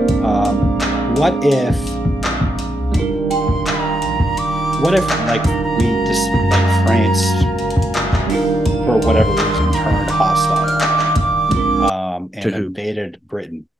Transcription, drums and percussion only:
0.08 kick, closed hi-hat
0.45 closed hi-hat
0.62 kick
0.80 clap, closed hi-hat
1.16 closed hi-hat
1.51 closed hi-hat
1.69 kick
1.87 closed hi-hat
2.05 kick
2.23 clap, closed hi-hat
2.41 kick
2.59 closed hi-hat
2.94 kick, closed hi-hat
3.31 closed hi-hat
3.48 kick
3.66 clap, closed hi-hat
4.02 closed hi-hat
4.19 kick
4.37 closed hi-hat
4.73 closed hi-hat
4.85 closed hi-hat
4.97 closed hi-hat
5.08 clap, closed hi-hat
5.28 clap
5.44 kick, closed hi-hat
5.80 kick, closed hi-hat
6.17 closed hi-hat
6.34 kick
6.52 clap, closed hi-hat
6.87 closed hi-hat
7.23 closed hi-hat
7.41 kick
7.58 closed hi-hat
7.70 closed hi-hat
7.76 kick
7.82 closed hi-hat
7.94 clap, closed hi-hat
8.12 kick, clap
8.30 open hi-hat
8.66 kick, closed hi-hat
9.02 closed hi-hat
9.19 kick
9.37 clap, closed hi-hat
9.73 closed hi-hat
9.91 kick
10.08 closed hi-hat
10.44 closed hi-hat
10.56 closed hi-hat
10.68 closed hi-hat
10.80 clap, closed hi-hat
10.99 clap
11.16 kick, closed hi-hat
11.51 kick, closed hi-hat

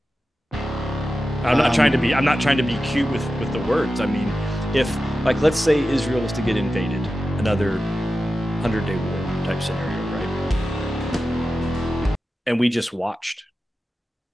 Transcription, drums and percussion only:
10.51 kick, crash
10.99 snare
11.13 snare, crash
11.61 snare
11.75 crash
12.05 kick

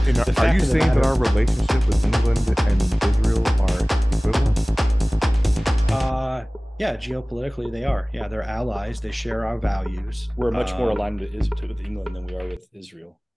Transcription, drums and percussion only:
0.05 closed hi-hat
0.15 closed hi-hat, open hi-hat
0.27 closed hi-hat
0.37 kick, snare, clap, closed hi-hat
0.49 closed hi-hat
0.59 closed hi-hat, open hi-hat
0.71 closed hi-hat
0.81 kick, clap, closed hi-hat
0.93 closed hi-hat
1.03 closed hi-hat, open hi-hat
1.15 closed hi-hat
1.26 kick, snare, clap, closed hi-hat
1.37 closed hi-hat
1.48 closed hi-hat, open hi-hat
1.59 closed hi-hat
1.70 kick, clap, closed hi-hat
1.81 snare, closed hi-hat
1.92 kick, closed hi-hat, open hi-hat
2.03 snare, closed hi-hat
2.14 kick, snare, clap, closed hi-hat
2.25 closed hi-hat
2.36 closed hi-hat, open hi-hat
2.47 closed hi-hat
2.58 kick, clap, closed hi-hat
2.70 snare, closed hi-hat
2.80 closed hi-hat, open hi-hat
2.92 snare, closed hi-hat
3.02 kick, snare, clap, closed hi-hat
3.14 closed hi-hat
3.24 closed hi-hat, open hi-hat
3.36 closed hi-hat
3.46 kick, clap, closed hi-hat
3.58 closed hi-hat
3.68 snare, closed hi-hat, open hi-hat
3.80 closed hi-hat
3.90 kick, snare, clap, closed hi-hat
4.02 closed hi-hat
4.12 closed hi-hat, open hi-hat
4.24 closed hi-hat
4.34 kick, clap, closed hi-hat
4.46 closed hi-hat
4.56 closed hi-hat, open hi-hat
4.68 closed hi-hat
4.78 kick, snare, clap, closed hi-hat
4.90 closed hi-hat
5.00 closed hi-hat, open hi-hat
5.12 closed hi-hat
5.22 kick, clap, closed hi-hat
5.34 snare, closed hi-hat
5.45 kick, closed hi-hat, open hi-hat
5.56 snare, closed hi-hat
5.67 kick, snare, clap, closed hi-hat
5.78 closed hi-hat
5.89 snare, closed hi-hat, open hi-hat
6.00 snare, closed hi-hat
6.11 closed hi-hat
6.22 snare
6.33 closed hi-hat
6.44 snare
6.55 cross-stick, closed hi-hat
6.77 closed hi-hat
6.99 closed hi-hat
7.11 cross-stick, closed hi-hat
7.21 closed hi-hat
7.33 closed hi-hat
7.43 closed hi-hat
7.65 cross-stick, closed hi-hat
7.87 closed hi-hat
8.09 closed hi-hat
8.21 cross-stick
8.31 closed hi-hat
8.53 closed hi-hat
8.75 cross-stick, closed hi-hat
8.87 snare
8.97 closed hi-hat
9.09 snare
9.20 closed hi-hat
9.31 cross-stick
9.42 closed hi-hat
9.53 closed hi-hat
9.64 closed hi-hat
9.75 snare
9.86 cross-stick, closed hi-hat
9.97 snare
10.08 closed hi-hat
10.30 closed hi-hat
10.41 cross-stick
10.52 closed hi-hat
10.64 closed hi-hat
10.74 closed hi-hat
10.86 closed hi-hat
10.96 cross-stick, closed hi-hat
11.18 closed hi-hat
11.40 closed hi-hat
11.52 cross-stick
11.62 closed hi-hat
11.84 closed hi-hat
12.06 cross-stick, closed hi-hat
12.28 closed hi-hat
12.40 snare
12.51 closed hi-hat

